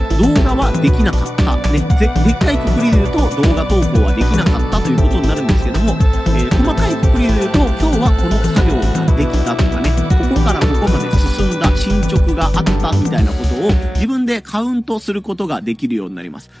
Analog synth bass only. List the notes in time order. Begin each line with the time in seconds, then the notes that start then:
0.10 A1
0.36 A1
0.62 A1
0.87 B1
1.13 B1
1.39 B1
1.65 B1
1.90 B1
2.16 B1
2.41 B1
2.67 B1
2.92 B1
3.18 B1
3.44 B1
3.69 B1
3.95 B1
4.21 B1
4.46 B1
4.72 F#1
4.98 A1
5.24 A1
5.49 A1
5.75 A1
6.00 A1
6.26 A1
6.52 A1
6.77 A1
7.03 A1
7.29 A1
7.54 A1
7.80 A1
8.05 A1
8.31 A1
8.57 A1
8.82 A1
9.08 B1
9.34 B1
9.59 B1
9.85 B1
10.10 B1
10.36 B1
10.62 B1
10.87 B1
11.13 G1
11.39 G1
11.64 G1
11.90 G1
12.16 G1
12.41 G1
12.67 G1
12.92 G2
13.18 D2
13.44 D2
13.69 D2
13.95 D2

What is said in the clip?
動画はできなかった。ね、でっかいくくりで言うと動画投稿はできなかったということになるんですけども、えー、細かいくくりで言うと今日はこの作業ができたとかね、ここからここまで進んだ進捗があったみたいなたいなことを自分でカウントすることができるようになります。